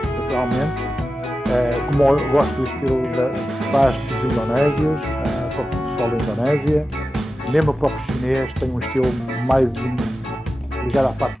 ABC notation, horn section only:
X:1
M:4/4
L:1/8
Q:"Swing" 1/4=127
K:Alyd
V:1 name="Horn section"
[EG] [DF]2 [DF] [B,E] [EG] [B,E] [DF] | [DG]2 [DF] [B,E]4 [CE]- | [CE] [FA]2 [EG] [CF] [CE]2 [CF]- | [CF]3 z4 z |
z8 | z8 |]